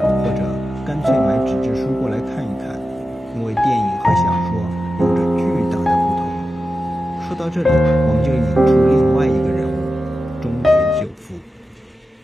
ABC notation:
X:1
M:4/4
L:1/8
Q:1/4=67
K:Cphr
V:1 name="Grand piano"
e2 =e4 z a | b4 a4 | c6 z e |]
V:2 name="Grand piano"
C,,2 [G,CG]6 | F,,2 [F,CA]6 | E,,2 [G,CG]6 |]